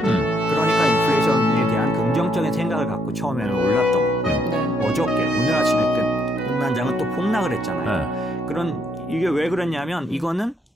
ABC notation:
X:1
M:4/4
L:1/8
Q:1/4=71
K:Bmix
V:1 name="Trumpet section"
A6- A z | B2 (3d c c d3 B | F6 z2 |]
V:2 name="French horn section"
A,6- A, z | B,2 (3D C C D3 B, | F,6 z2 |]
V:3 name="Trombone section" clef=bass
[E,C]8 | [D,C]2 [D,C]2 [D,C]4 | [D,C]6- [D,C] z |]
V:4 name="Tuba" clef=bass
A,,,8 | B,,,8 | B,,,6- B,,, z |]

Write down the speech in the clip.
음. 그러니까 인플레이션에 대한 긍정적인 생각을 갖고 처음에는 올랐던 거고요. 네. 어저께 오늘 아침에 끝, 끝난 장은 또 폭락을 했잖아요. 네. 그런 이게 왜 그랬냐면 음. 이거는